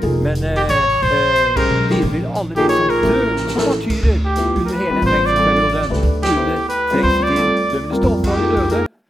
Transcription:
0.01 0.65 F1 medium
0.01 0.21 F3 medium
0.01 0.21 A#3 medium
0.01 0.21 D#4 medium
0.01 0.21 G#4 medium
0.01 open hi-hat soft
0.35 closed hi-hat medium
0.56 0.62 G4 medium
0.56 open hi-hat soft
0.69 1.00 A1 medium
0.69 1.04 C#5 loud
0.69 closed hi-hat medium
0.89 open hi-hat soft
1.02 1.65 A#1 medium
1.02 1.58 C5 loud
1.02 open hi-hat soft
1.36 closed hi-hat medium
1.56 1.87 G#3 medium
1.56 1.88 C#4 medium
1.56 1.88 G4 medium
1.56 1.90 A#4 medium
1.56 1.88 C5 medium
1.56 kick medium
1.56 crash medium
1.69 2.00 B1 medium
1.90 2.01 D#3 medium
1.90 2.02 G#3 medium
1.90 2.02 C#4 medium
1.90 2.02 G4 medium
1.90 snare soft
2.02 2.99 A#1 medium
2.02 open hi-hat soft
2.35 closed hi-hat medium
2.56 3.00 F3 medium
2.56 3.00 A#3 medium
2.56 3.01 D#4 medium
2.56 2.68 G4 medium
2.56 3.01 G#4 medium
2.56 open hi-hat soft
2.69 2.91 C#5 medium
2.69 closed hi-hat medium
2.90 3.69 A#4 medium
2.90 open hi-hat soft
3.02 3.86 A1 medium
3.02 3.52 A#3 medium
3.02 3.53 C#4 medium
3.02 3.53 E4 medium
3.02 3.53 G4 medium
3.02 open hi-hat soft
3.36 snare soft
3.47 snare medium
3.57 3.68 A#3 medium
3.57 3.68 C#4 medium
3.57 3.69 E4 medium
3.57 3.69 A4 medium
3.57 snare medium
3.69 snare medium
3.90 muted upright bass stroke soft
3.90 kick medium
3.90 crash medium
4.03 4.86 D2 medium
4.25 4.62 G4 medium
4.35 4.55 F3 medium
4.35 4.55 B3 soft
4.35 4.55 E4 soft
4.35 4.55 G4 medium
4.35 snare soft
4.35 closed hi-hat medium
4.56 kick medium
4.56 open hi-hat soft
4.65 4.74 A#4 medium
4.65 closed hi-hat soft
4.72 5.04 B4 medium
4.90 5.34 G3 medium
4.90 5.34 C4 medium
4.90 5.34 F4 medium
4.90 5.34 B4 medium
4.90 muted upright bass stroke soft
5.02 5.86 A1 medium
5.02 5.27 C5 loud
5.02 open hi-hat soft
5.26 5.91 D5 loud
5.36 5.55 G3 medium
5.36 5.55 C4 medium
5.36 5.55 F4 medium
5.36 5.56 A4 medium
5.36 closed hi-hat soft
5.56 open hi-hat soft
5.69 open hi-hat soft
5.81 snare soft
5.90 6.02 C#2 medium
5.90 6.34 A3 medium
5.90 6.34 D4 medium
5.90 6.34 G4 medium
5.90 6.34 B4 medium
5.90 snare soft
6.03 6.99 D2 medium
6.03 open hi-hat soft
6.23 6.66 G4 medium
6.23 snare medium
6.23 ride medium
6.36 6.55 B3 medium
6.36 6.55 E4 medium
6.36 6.55 A4 medium
6.36 6.55 C5 medium
6.56 open hi-hat soft
6.69 7.00 B4 medium
6.69 closed hi-hat medium
6.90 7.34 G3 medium
6.90 7.35 C4 medium
6.90 7.35 F4 medium
6.90 7.35 C5 medium
6.90 open hi-hat soft
7.02 7.99 D2 medium
7.02 7.24 C5 loud
7.02 open hi-hat soft
7.23 7.90 D5 medium
7.36 7.55 G3 medium
7.36 7.55 C4 medium
7.36 7.55 F4 medium
7.36 7.56 A4 medium
7.36 closed hi-hat medium
7.56 open hi-hat soft
7.70 open hi-hat soft
7.91 8.34 G3 medium
7.91 8.34 C4 medium
7.91 8.35 F4 medium
7.91 8.35 A#4 medium
8.03 8.86 F2 medium
8.03 open hi-hat soft
8.24 8.67 G4 medium
8.24 kick medium
8.24 crash medium
8.37 8.69 F3 medium
8.37 8.70 G#3 medium
8.37 8.69 A#3 medium
8.37 8.69 D#4 medium
8.56 kick medium
8.56 open hi-hat soft
8.70 8.86 F3 medium
8.70 8.86 A#3 soft
8.70 8.86 D#4 soft
8.70 8.86 G#4 medium
8.70 8.86 A#4 medium
8.70 closed hi-hat soft

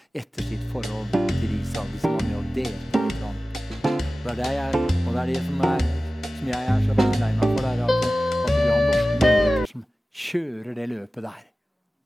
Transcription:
0.38 1.25 A#1 medium
0.38 kick soft
0.38 ride soft
0.83 hi-hat pedal medium
0.83 ride soft
1.13 1.27 G3 medium
1.13 1.28 D4 soft
1.13 1.28 F4 medium
1.13 ride soft
1.29 1.99 F1 medium
1.29 kick soft
1.29 ride medium
1.74 hi-hat pedal soft
1.74 ride soft
2.02 2.18 E3 soft
2.02 2.18 D4 soft
2.02 2.18 G4 soft
2.02 2.18 A#4 soft
2.02 muted upright bass stroke soft
2.19 2.89 E1 medium
2.19 kick soft
2.19 ride soft
2.65 hi-hat pedal medium
2.65 ride soft
2.93 3.08 A3 medium
2.93 3.08 C#4 medium
2.93 3.08 G4 medium
2.93 3.08 A#4 medium
2.93 muted upright bass stroke soft
2.93 ride soft
3.09 3.79 A1 medium
3.09 kick soft
3.09 ride soft
3.55 hi-hat pedal medium
3.55 ride medium
3.70 snare soft
3.83 3.98 D3 medium
3.83 3.98 C4 medium
3.83 3.98 F4 medium
3.83 3.98 A4 medium
3.83 muted upright bass stroke soft
3.83 snare soft
3.83 ride soft
3.99 4.85 D2 medium
3.99 kick soft
3.99 ride soft
4.29 ride soft
4.44 hi-hat pedal soft
4.44 ride medium
4.73 4.87 D3 medium
4.73 4.87 C4 medium
4.73 4.88 F4 medium
4.73 4.88 A4 medium
4.73 ride soft
4.89 5.75 F2 medium
4.89 kick soft
4.89 ride medium
5.34 hi-hat pedal soft
5.34 ride soft
5.63 5.77 D#3 soft
5.63 5.77 C#4 soft
5.63 5.77 F#4 soft
5.63 5.77 A#4 soft
5.63 ride soft
5.79 6.49 D#2 medium
5.79 kick soft
5.79 ride medium
6.23 hi-hat pedal medium
6.23 ride medium
6.52 muted upright bass stroke soft
6.52 ride medium
6.68 7.10 G#1 medium
6.68 kick soft
6.98 7.12 G#3 medium
6.98 7.12 C4 medium
6.98 7.12 F#4 medium
6.98 7.12 A#4 medium
6.98 snare medium
7.12 7.54 A1 medium
7.12 hi-hat pedal medium
7.12 ride medium
7.42 7.56 A3 soft
7.42 7.56 D4 medium
7.42 7.57 G4 medium
7.42 ride soft
7.58 8.00 A#1 medium
7.58 kick soft
7.58 ride medium
7.89 8.45 C5 medium
8.02 8.45 F2 medium
8.02 hi-hat pedal medium
8.02 ride medium
8.32 ride soft
8.47 8.89 D2 medium
8.47 9.18 D5 medium
8.47 kick soft
8.47 ride medium
8.93 9.35 A#1 medium
8.93 hi-hat pedal soft
8.93 ride medium
9.21 9.65 A3 soft
9.21 9.65 D#4 medium
9.21 9.65 G4 medium
9.21 9.65 C5 medium
9.21 9.64 D#5 loud
9.21 kick medium
9.21 ride medium
9.37 9.65 A1 medium

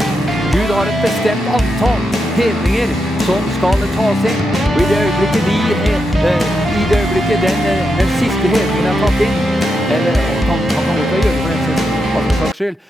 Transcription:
0.00 0.26 C2 medium
0.00 0.24 F2 medium
0.00 0.24 D3 medium
0.00 0.07 G4 medium
0.00 snare loud
0.26 0.53 A1 medium
0.26 0.50 F2 medium
0.26 0.51 D3 medium
0.26 0.53 F4 medium
0.53 0.79 C2 loud
0.53 0.77 C3 medium
0.53 0.77 G3 medium
0.53 1.29 E4 medium
0.53 kick loud
0.53 open hi-hat medium
0.79 1.05 E2 medium
0.79 1.03 C3 medium
0.79 1.04 G3 medium
1.05 1.32 G2 medium
1.05 1.30 C3 medium
1.05 1.30 A3 medium
1.05 snare loud
1.05 open hi-hat soft
1.32 1.59 A#2 medium
1.32 1.56 C3 medium
1.32 1.57 A3 medium
1.59 2.11 A2 medium
1.59 1.83 C3 medium
1.59 1.84 G3 loud
1.59 kick loud
1.59 open hi-hat medium
1.86 2.10 C3 medium
1.86 2.10 G3 medium
1.86 kick medium
2.12 2.38 E2 medium
2.12 2.37 C3 medium
2.12 2.37 A3 medium
2.12 snare loud
2.12 open hi-hat medium
2.40 2.65 E2 medium
2.40 2.64 C3 medium
2.40 2.64 A3 medium
2.66 2.92 C2 medium
2.66 2.90 C3 medium
2.66 2.90 G3 loud
2.66 kick loud
2.66 open hi-hat medium
2.92 3.18 E2 medium
2.92 3.17 C3 medium
2.92 3.17 G3 medium
3.19 3.45 A#1 medium
3.19 3.43 C3 medium
3.19 3.44 A3 loud
3.19 snare loud
3.19 open hi-hat medium
3.46 3.71 C2 medium
3.46 3.70 C3 medium
3.46 3.70 A3 medium
3.73 3.98 E2 medium
3.73 3.97 C3 medium
3.73 3.97 G3 medium
3.73 kick loud
3.73 open hi-hat medium
3.99 4.25 G2 medium
3.99 4.23 C3 medium
3.99 4.24 G3 medium
4.25 4.52 G2 medium
4.25 4.49 C3 medium
4.25 4.50 A3 medium
4.25 snare medium
4.39 mid tom medium
4.52 4.81 E2 medium
4.52 4.76 C3 medium
4.52 4.76 A3 medium
4.52 5.07 D4 loud
4.52 snare medium
4.66 kick medium
4.79 5.05 G1 medium
4.79 5.03 G2 medium
4.79 5.03 D3 loud
4.79 kick medium
4.79 open hi-hat medium
5.06 5.32 B1 medium
5.06 5.30 G2 medium
5.06 5.30 D3 medium
5.06 5.34 D4 loud
5.32 5.59 D2 medium
5.32 5.56 G2 medium
5.32 5.57 E3 medium
5.32 5.89 B3 medium
5.32 snare loud
5.32 open hi-hat medium
5.59 5.85 F2 medium
5.59 5.83 G2 medium
5.59 5.83 E3 medium
5.86 6.38 E2 medium
5.86 6.10 G2 medium
5.86 6.10 D3 medium
5.86 5.95 D4 loud
5.86 kick loud
5.86 open hi-hat medium
6.13 6.37 G2 medium
6.13 6.38 D3 medium
6.13 6.65 D#4 loud
6.13 kick medium
6.40 6.65 B1 medium
6.40 6.64 G2 medium
6.40 6.64 E3 medium
6.40 snare loud
6.40 open hi-hat medium
6.65 6.93 E1 medium
6.65 6.91 G2 medium
6.65 6.91 E3 medium
6.65 8.01 F4 loud
6.93 7.19 F1 medium
6.93 7.17 F2 medium
6.93 7.18 C3 medium
6.93 kick loud
6.93 open hi-hat medium
7.20 7.46 A1 medium
7.20 7.44 F2 medium
7.20 7.44 C3 medium
7.47 7.73 D2 medium
7.47 7.71 F2 medium
7.47 7.71 D3 medium
7.47 snare loud
7.47 open hi-hat medium
7.73 7.99 F1 medium
7.73 7.98 F2 medium
7.73 7.98 D3 medium
8.00 8.26 A1 medium
8.00 8.25 F2 medium
8.00 8.25 C3 medium
8.00 8.29 C4 loud
8.00 kick loud
8.00 open hi-hat medium
8.27 8.52 C2 medium
8.27 8.52 F2 medium
8.27 8.52 C3 medium
8.27 8.52 G3 medium
8.53 8.79 C2 medium
8.53 8.79 F2 medium
8.53 8.79 D3 medium
8.53 8.90 A3 medium
8.53 snare loud
8.53 open hi-hat medium
8.80 9.06 D2 medium
8.80 9.05 F2 medium
8.80 9.06 D3 medium
8.90 9.08 G3 medium
9.07 9.33 C2 medium
9.07 9.32 C3 medium
9.07 9.32 G3 loud
9.07 12.52 C4 medium
9.07 kick loud
9.07 open hi-hat medium
9.33 9.60 E2 medium
9.33 9.59 C3 medium
9.33 9.59 G3 medium
9.60 9.87 G2 medium
9.60 9.85 C3 medium
9.60 9.85 A3 medium
9.60 snare loud
9.60 open hi-hat medium
9.88 10.14 A#2 medium
9.88 10.12 C3 medium
9.88 10.12 A3 medium
10.15 10.67 A2 medium
10.15 10.39 C3 medium
10.15 10.39 G3 medium
10.15 kick loud
10.15 open hi-hat medium
10.41 10.66 C3 medium
10.41 10.66 G3 medium
10.41 kick medium
10.69 10.94 E2 medium
10.69 10.93 C3 medium
10.69 10.93 A3 medium
10.69 snare loud
10.69 open hi-hat medium
10.96 11.22 E2 medium
10.96 11.20 C3 medium
10.96 11.20 A3 medium
11.22 11.48 C2 medium
11.22 11.47 C3 medium
11.22 11.47 G3 loud
11.22 kick loud
11.22 open hi-hat medium
11.49 11.75 E2 medium
11.49 11.74 C3 medium
11.49 11.74 G3 medium
11.76 12.02 A#1 medium
11.76 12.01 C3 medium
11.76 12.01 A3 medium
11.76 snare loud
11.76 open hi-hat medium
12.03 12.29 C2 medium
12.03 12.27 C3 medium
12.03 12.27 A3 medium
12.30 12.52 E2 medium
12.30 12.52 C3 medium
12.30 12.52 G3 medium
12.30 kick loud
12.30 snare medium
12.45 snare medium

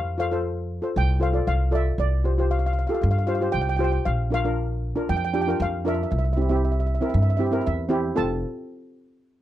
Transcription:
0.00 0.79 F2 medium
0.00 0.19 F5 loud
0.18 0.26 F4 medium
0.18 0.27 A4 medium
0.18 0.27 C5 medium
0.18 0.99 F5 medium
0.31 0.62 F4 medium
0.31 0.63 A4 medium
0.31 0.63 C5 medium
0.82 1.06 F4 medium
0.82 1.06 A4 medium
0.82 1.07 C5 medium
0.96 1.39 C2 medium
0.96 1.23 G5 loud
1.20 1.29 F4 medium
1.20 1.29 A4 medium
1.20 1.29 C5 medium
1.20 1.47 F5 medium
1.33 1.57 F4 medium
1.33 1.58 A4 medium
1.33 1.58 D5 medium
1.47 1.90 C2 medium
1.47 1.72 F5 medium
1.71 1.98 F4 medium
1.71 1.98 A4 medium
1.71 1.99 D5 medium
1.71 1.86 E5 medium
1.98 2.84 C2 medium
1.98 2.47 D5 medium
2.24 2.33 F4 medium
2.24 2.33 G4 medium
2.24 2.33 C5 medium
2.38 2.69 F4 medium
2.38 2.70 G4 medium
2.38 2.70 C5 medium
2.51 2.58 F5 medium
2.59 2.65 F5 medium
2.66 2.72 F5 medium
2.73 2.78 F5 medium
2.79 2.86 F5 medium
2.87 3.13 F4 medium
2.87 3.13 G4 medium
2.87 3.13 A4 medium
2.87 2.93 F5 medium
2.94 3.00 F5 medium
3.02 3.46 G2 loud
3.02 3.10 F5 medium
3.11 3.17 F5 medium
3.18 3.26 F5 medium
3.27 3.36 F4 medium
3.27 3.36 G4 medium
3.27 3.36 C5 medium
3.27 3.34 F5 medium
3.35 3.43 F5 medium
3.41 3.65 F4 medium
3.41 3.65 G4 medium
3.41 3.65 C5 medium
3.52 3.97 C2 medium
3.52 3.60 G5 loud
3.62 3.68 G5 medium
3.69 3.75 G5 medium
3.77 4.05 F4 medium
3.77 4.05 G4 medium
3.77 4.06 C5 medium
3.77 3.83 G5 medium
3.84 3.91 G5 medium
3.92 4.00 G5 medium
4.05 4.92 A#1 medium
4.05 4.17 F5 medium
4.30 4.39 D4 medium
4.30 4.39 F4 medium
4.30 4.40 A#4 medium
4.30 5.06 F5 loud
4.44 4.75 D4 medium
4.44 4.76 F4 medium
4.44 4.76 A#4 medium
4.96 5.19 D4 medium
4.96 5.19 F4 medium
4.96 5.20 A#4 medium
5.09 5.52 F2 loud
5.09 5.15 G5 medium
5.17 5.23 G5 medium
5.25 5.32 G5 medium
5.34 5.42 D4 medium
5.34 5.43 F4 medium
5.34 5.43 G4 medium
5.34 5.40 G5 medium
5.41 5.48 G5 medium
5.47 5.71 D4 medium
5.47 5.71 F4 medium
5.47 5.71 A#4 medium
5.47 5.56 G5 medium
5.60 6.03 F2 loud
5.60 5.73 F5 medium
5.85 6.11 D4 medium
5.85 6.12 F4 medium
5.85 6.12 A#4 medium
5.85 5.93 E5 medium
5.94 6.01 E5 medium
6.03 6.09 E5 medium
6.11 6.97 C2 loud
6.11 6.17 E5 medium
6.19 6.23 E5 medium
6.25 6.31 E5 soft
6.33 6.45 C4 medium
6.33 6.39 E5 medium
6.37 6.45 E4 medium
6.37 6.46 G4 medium
6.42 6.48 E5 soft
6.49 6.81 C4 medium
6.49 6.81 E4 medium
6.49 6.82 G4 medium
6.49 6.55 E5 medium
6.56 6.62 E5 soft
6.65 6.70 E5 medium
6.72 6.78 E5 soft
6.80 6.85 E5 medium
6.87 6.92 E5 soft
6.95 7.01 E5 medium
7.01 7.25 C4 medium
7.01 7.25 E4 medium
7.01 7.26 A#4 medium
7.01 7.08 E5 medium
7.10 7.15 E5 medium
7.14 7.57 G2 loud
7.14 7.21 E5 soft
7.22 7.29 E5 medium
7.30 7.36 E5 medium
7.37 7.48 C4 medium
7.37 7.48 E4 medium
7.37 7.48 G4 medium
7.37 7.44 E5 medium
7.46 7.52 E5 soft
7.51 7.76 C4 medium
7.51 7.76 E4 medium
7.51 7.76 A#4 medium
7.51 7.59 E5 medium
7.61 7.65 E5 medium
7.66 8.09 E2 loud
7.66 7.74 E5 medium
7.89 8.14 C4 medium
7.89 8.17 E4 medium
7.89 8.17 G4 loud
8.16 8.42 F1 medium
8.16 8.41 C4 medium
8.16 8.41 F4 medium
8.16 8.41 A4 medium
8.16 8.41 A5 medium

